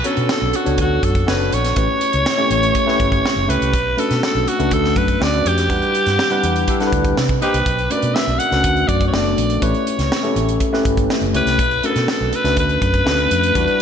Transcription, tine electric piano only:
0.04 0.46 B3 medium
0.04 0.10 C#4 medium
0.04 0.46 F#4 medium
0.04 0.46 A4 medium
0.04 0.46 C#5 medium
0.10 0.49 D4 medium
0.65 1.07 B3 medium
0.65 1.07 D4 medium
0.65 1.07 F#4 medium
0.65 1.08 A4 medium
0.65 1.08 C#5 medium
1.27 1.60 B3 medium
1.27 1.60 D4 medium
1.27 1.61 F#4 medium
1.27 1.61 A4 medium
1.27 1.61 C#5 medium
1.76 2.18 A3 medium
1.76 2.18 C#4 medium
1.76 2.18 E4 medium
1.76 2.18 G4 medium
1.76 2.18 B4 medium
2.38 2.71 A3 medium
2.38 2.71 C#4 medium
2.38 2.71 E4 medium
2.38 2.71 G4 medium
2.38 2.72 C#5 medium
2.86 3.28 A3 medium
2.86 3.28 C#4 medium
2.86 3.29 E4 medium
2.86 3.29 G4 medium
2.86 3.29 B4 medium
3.48 3.73 A3 medium
3.48 3.73 C#4 medium
3.48 3.73 E4 medium
3.48 3.73 G4 medium
3.48 3.73 B4 medium
3.97 4.39 A3 medium
3.97 4.39 C#4 medium
3.97 4.39 D4 medium
3.97 4.39 F#4 medium
3.97 4.39 B4 medium
4.59 5.00 A3 medium
4.59 5.01 C#4 medium
4.59 5.01 D4 medium
4.59 5.01 F#4 medium
4.59 5.01 B4 medium
5.20 5.53 A3 medium
5.20 5.53 C#4 medium
5.20 5.54 D4 medium
5.20 5.54 F#4 medium
5.20 5.54 B4 medium
5.69 6.11 G3 medium
5.69 6.11 D4 medium
5.69 6.11 E4 medium
5.69 6.11 B4 medium
5.69 6.11 F#5 medium
6.30 6.64 G3 medium
6.30 6.64 D4 medium
6.30 6.64 E4 medium
6.30 6.64 B4 medium
6.30 6.64 F#5 medium
6.80 7.17 G3 medium
6.80 7.17 D4 medium
6.80 7.17 E4 medium
6.80 6.86 A4 medium
6.80 7.17 F#5 medium
6.87 7.20 B4 medium
7.41 7.66 A#3 medium
7.41 7.66 D4 medium
7.41 7.66 D#4 medium
7.41 7.66 G4 medium
7.41 7.67 C5 medium
7.90 8.32 A3 medium
7.90 8.32 C#4 medium
7.90 8.32 D4 medium
7.90 8.32 F#4 medium
7.90 7.97 A#4 medium
7.97 8.35 B4 medium
8.51 8.93 A3 medium
8.51 8.93 C#4 medium
8.51 8.93 D4 medium
8.51 8.94 F#4 medium
8.51 8.94 B4 medium
9.12 9.46 A3 medium
9.12 9.46 B3 medium
9.12 9.46 D4 medium
9.12 9.47 F#4 medium
9.12 9.47 A4 medium
9.62 10.04 A3 medium
9.62 10.04 C#4 medium
9.62 10.04 E4 medium
9.62 10.04 G4 medium
9.62 10.04 B4 medium
10.23 10.57 A3 medium
10.23 10.57 C#4 medium
10.23 10.57 E4 medium
10.23 10.57 G4 medium
10.23 10.57 A4 medium
10.72 11.14 A3 medium
10.72 11.14 C#4 medium
10.72 11.15 E4 medium
10.72 11.15 G4 medium
10.72 11.15 B4 medium
11.34 11.59 A3 medium
11.34 11.59 C#4 medium
11.34 11.59 E4 medium
11.34 11.59 G4 medium
11.34 11.59 C#5 medium
11.83 12.25 A3 medium
11.83 12.25 C#4 medium
11.83 12.25 D4 medium
11.83 12.25 F#4 medium
11.83 11.90 A#4 medium
11.90 12.28 B4 medium
12.44 12.86 A3 medium
12.44 12.86 C#4 medium
12.44 12.86 D4 medium
12.44 12.87 F#4 medium
12.44 12.87 B4 medium
13.05 13.39 A3 medium
13.05 13.39 C#4 medium
13.05 13.39 D4 medium
13.05 13.40 F#4 medium
13.05 13.40 B4 medium
13.55 13.82 G3 medium
13.55 13.82 D4 medium
13.55 13.82 E4 medium
13.55 13.82 F#4 medium
13.55 13.82 B4 medium

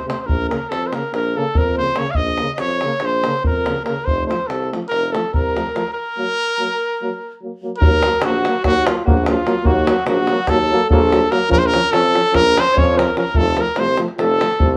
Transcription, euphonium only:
0.07 0.15 C3 medium
0.49 0.58 C#3 medium
0.95 1.02 C#3 medium
1.37 1.44 C#3 medium
1.80 1.87 C#3 medium
1.99 2.06 C#3 medium
2.41 2.49 C#3 medium
2.83 2.91 C#3 medium
3.26 3.34 C#3 medium
3.68 3.76 C#3 medium
3.88 3.95 C#3 medium
4.30 4.38 F3 medium
4.74 4.81 F3 medium
5.15 5.23 F3 medium
5.55 5.63 F3 medium
5.75 5.83 F3 medium
6.17 6.25 F#3 medium
6.59 6.67 F#3 medium
7.02 7.10 F#3 medium
7.42 7.49 F#3 soft
7.63 7.70 F#3 medium
7.81 7.90 F#3 medium
8.03 8.11 F#3 medium
8.23 8.32 F#3 medium
8.44 8.52 F#3 medium
8.62 8.71 F#3 medium
8.85 8.93 F#3 medium
9.05 9.14 F#3 medium
9.27 9.35 F#3 medium
9.46 9.54 F#3 medium
9.65 9.74 F#3 medium
9.87 9.95 F#3 medium
10.07 10.16 F#3 medium
10.29 10.37 F#3 medium
10.49 10.58 F#3 medium
10.70 10.78 F#3 medium
10.90 10.99 F#3 medium
11.11 11.19 F#3 medium
11.31 11.39 F#3 medium
11.49 11.58 F3 medium
11.72 11.80 F3 medium
11.91 12.00 F3 medium
12.14 12.22 F3 medium
12.33 12.42 F3 medium
12.55 12.63 F3 medium
12.76 12.84 F3 medium
12.95 13.03 F3 medium
13.16 13.23 F3 medium
13.35 13.44 F3 medium
13.57 13.65 F3 medium
13.76 13.85 F3 medium
13.98 14.06 F3 medium
14.17 14.26 F3 medium
14.38 14.46 F3 medium
14.58 14.67 F3 medium

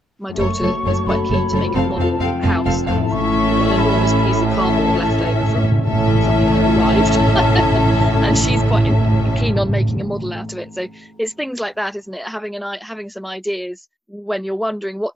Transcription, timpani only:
3.13 3.76 A2 medium
4.64 4.70 A2 soft
4.72 4.78 A2 soft
4.79 4.85 A2 soft
4.86 4.93 A2 soft
5.10 5.17 A2 soft
5.18 5.23 A2 soft
5.24 5.31 A2 soft
5.33 5.40 A2 medium
5.41 5.47 A2 medium
5.48 5.55 A2 medium
5.56 5.62 A2 medium
5.63 5.70 A2 medium
5.71 5.76 A2 medium
5.77 5.84 A2 medium
5.86 5.93 A2 medium
5.93 6.00 A2 medium
6.00 6.07 A2 medium
6.08 6.15 A2 medium
6.15 6.22 A2 medium
6.22 6.29 A2 medium
6.29 6.35 A2 medium
6.35 6.42 A2 medium
6.42 6.49 A2 medium
6.49 6.56 A2 medium
6.56 6.63 A2 medium
6.63 6.70 A2 medium
6.77 6.84 A2 medium
6.85 6.92 A2 medium
6.92 6.99 A2 medium
6.99 7.06 A2 medium
7.06 7.13 A2 medium
7.13 7.20 A2 medium
7.20 7.27 A2 medium
7.27 7.34 A2 medium
7.35 7.42 A2 medium
7.42 7.50 A2 medium
7.50 7.57 A2 medium
7.57 7.64 A2 medium
7.64 7.71 A2 medium
7.72 7.79 A2 medium
7.79 7.85 A2 medium
7.85 7.92 A2 medium
7.93 8.00 A2 medium
8.00 8.06 A2 medium
8.06 8.13 A2 medium
8.14 8.20 A2 medium
8.20 8.28 A2 medium
8.28 8.35 A2 medium
8.36 8.42 A2 medium
8.42 8.50 A2 medium
8.50 8.56 A2 medium
8.56 8.63 A2 medium
8.63 8.70 A2 medium
8.71 8.78 A2 medium
8.78 8.85 A2 medium
8.85 8.91 A2 medium
8.91 8.98 A2 medium
8.99 9.06 A2 medium
9.06 9.13 A2 medium
9.13 9.20 A2 medium
9.20 9.27 A2 medium
9.27 9.34 A2 medium
9.34 9.41 A2 medium
9.42 9.48 A2 medium
9.48 9.55 A2 medium
9.55 9.62 A2 medium
9.62 9.69 A2 medium
9.69 9.76 A2 medium
9.76 9.82 A2 medium
9.82 9.89 A2 medium
9.89 9.96 A2 medium
9.96 10.03 A2 medium

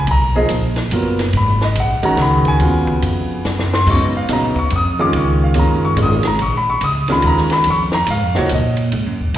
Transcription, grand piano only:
0.11 0.36 A#5 loud
0.36 0.49 F3 medium
0.36 0.49 A#3 medium
0.36 0.49 D#4 medium
0.36 0.49 G#4 medium
0.36 0.46 D#5 medium
0.92 1.17 F#3 medium
0.92 1.17 B3 medium
0.92 1.17 F4 medium
0.92 1.17 A#4 medium
1.37 1.62 B5 medium
1.64 1.77 D#5 medium
1.80 2.05 F#5 medium
2.03 2.57 D#3 medium
2.03 2.57 G#3 medium
2.03 2.58 C#4 medium
2.03 2.57 F#4 medium
2.03 2.19 A#5 loud
2.22 2.46 B5 loud
2.48 3.42 G#5 loud
2.61 3.78 C#3 medium
2.61 3.78 B3 medium
2.61 3.78 F4 medium
2.61 3.78 F#4 medium
3.74 3.88 C6 medium
3.88 4.12 C#3 medium
3.88 4.12 F#3 soft
3.88 4.12 B3 medium
3.88 4.12 D#4 medium
3.88 4.15 C#6 loud
4.17 4.30 F5 medium
4.29 4.54 C#3 medium
4.29 4.54 F#3 medium
4.29 4.54 B3 medium
4.29 4.54 D#4 medium
4.29 4.57 A#5 medium
4.59 4.72 C#6 medium
4.76 5.00 D#6 loud
4.99 5.53 D#3 medium
4.99 5.53 G#3 medium
4.99 5.53 C#4 medium
4.99 5.53 F4 medium
4.99 5.14 D6 loud
5.16 5.41 C#6 medium
5.44 5.57 F5 medium
5.55 5.96 D#3 medium
5.55 5.96 G#3 medium
5.55 5.96 C#4 medium
5.55 5.96 F4 medium
5.55 5.84 A#5 medium
5.85 5.98 C#6 loud
5.97 6.22 D#3 medium
5.97 6.22 G#3 medium
5.97 6.22 C#4 medium
5.97 6.22 F4 medium
6.03 6.26 D#6 loud
6.27 6.41 A#5 medium
6.42 6.54 C#6 medium
6.57 6.69 B5 medium
6.70 6.82 C#6 medium
6.84 7.09 D#6 loud
7.09 7.63 D#3 medium
7.09 7.63 G#3 medium
7.09 7.63 C#4 medium
7.09 7.64 F4 medium
7.09 7.25 B5 medium
7.27 7.52 A#5 loud
7.53 7.66 B5 loud
7.70 7.95 C#6 loud
7.94 8.08 A#5 loud
8.11 8.36 F5 medium
8.35 8.49 F3 medium
8.35 8.49 A#3 medium
8.35 8.49 D#4 medium
8.35 8.49 F#4 medium
8.35 8.51 C#5 medium
8.54 8.85 D#5 medium

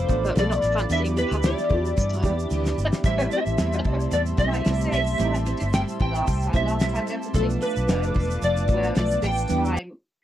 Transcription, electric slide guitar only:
0.00 0.39 C5 loud
0.39 0.93 D5 loud
0.92 0.99 E5 loud
1.18 1.45 B4 medium
1.45 2.48 D5 medium
3.06 3.32 E5 medium
3.33 3.93 E5 medium
3.93 4.13 D5 medium
4.13 4.20 D5 medium
4.39 4.92 E5 loud
4.93 5.70 E5 loud
5.74 5.82 G5 loud
6.02 6.51 G5 loud
6.56 7.05 E5 medium
7.35 7.43 A4 medium
7.63 8.39 B4 medium
8.44 8.96 D5 loud
8.98 9.25 D5 loud
9.24 9.79 G5 loud

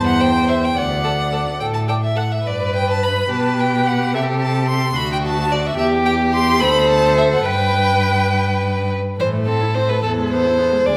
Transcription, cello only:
0.00 0.63 E2 medium
0.77 1.47 D2 soft
1.61 2.32 A2 soft
2.47 3.27 G2 soft
3.31 4.15 B2 soft
4.14 4.95 C3 soft
4.95 5.76 D2 soft
5.78 6.63 E2 medium
6.61 7.45 D2 medium
7.46 8.95 G2 soft
9.20 9.89 A2 soft
10.03 10.72 E2 soft
10.86 10.96 D2 soft

